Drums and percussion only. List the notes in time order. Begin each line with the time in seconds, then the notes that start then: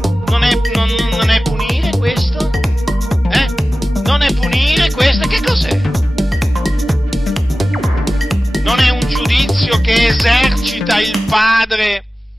0.04 open hi-hat
0.28 kick, cowbell, shaker
0.51 open hi-hat
0.65 claves, shaker
0.75 finger snap, kick, shaker
0.89 shaker
0.99 open hi-hat, claves
1.12 shaker
1.22 kick, claves, shaker
1.46 open hi-hat
1.59 cowbell, shaker
1.69 finger snap, kick, shaker
1.83 low conga, shaker
1.93 open hi-hat
2.07 low conga
2.17 kick, shaker
2.40 open hi-hat
2.54 kick, claves, shaker
2.64 finger snap, kick, shaker
2.78 shaker
2.88 open hi-hat, cowbell, claves
3.01 shaker
3.11 kick, shaker
3.35 open hi-hat, low conga
3.48 shaker
3.58 finger snap, kick, shaker
3.72 low conga, shaker
3.82 open hi-hat
3.96 shaker
4.06 kick, shaker
4.29 open hi-hat, ride
4.43 claves, shaker
4.53 finger snap, kick, shaker
4.67 shaker
4.77 open hi-hat, ride, claves
4.90 shaker
5.00 kick, claves, shaker
5.24 open hi-hat, ride, cowbell
5.37 shaker
5.47 finger snap, kick, shaker
5.61 low conga, shaker
5.71 open hi-hat, ride
5.85 low conga
5.95 kick, shaker
6.18 open hi-hat, ride
6.32 kick, claves, shaker
6.42 finger snap, kick, shaker
6.56 cowbell, shaker
6.66 open hi-hat, ride, claves
6.79 shaker
6.89 kick, shaker
7.13 open hi-hat, ride
7.26 shaker
7.36 finger snap, kick, shaker
7.50 low conga, shaker
7.60 open hi-hat, ride
7.84 kick, cowbell, shaker
8.07 open hi-hat, ride
8.21 claves, shaker
8.31 finger snap, kick, shaker
8.45 shaker
8.54 open hi-hat, ride, claves
8.68 shaker
8.78 kick, claves, shaker
9.02 open hi-hat, ride
9.15 cowbell, shaker
9.25 finger snap, kick, shaker
9.39 low conga, shaker
9.49 open hi-hat, ride
9.63 low conga
9.73 kick, claves, shaker
9.96 open hi-hat, ride
10.10 kick, claves, shaker
10.20 finger snap, kick, shaker
10.34 shaker
10.44 open hi-hat, ride, cowbell, claves
10.57 shaker
10.67 shaker
10.91 open hi-hat, ride
11.04 shaker
11.14 finger snap, shaker
11.28 low conga, shaker